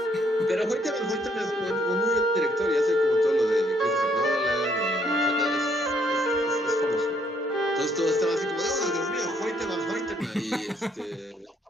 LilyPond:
\new Staff \with { instrumentName = "Viola" } { \time 3/4 \key a \phrygian \tempo 4 = 72 a'4 g'4 bes'4 | a'4. cis''8 d''8 e''8 | <d' f''>8 d''8 c''8 bes'8 a'8 r8 | g'8 a'8 g'8 f'8 e'4 | }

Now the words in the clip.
Pero Hoyte Van Hoytema es un, muy buen director y hace como todo lo de Christopher Nolan y, o sea, es, es, es, es famoso. Entonces todo estaba así como de, oh, Dios mío, Hoyte Van Hoytema y este...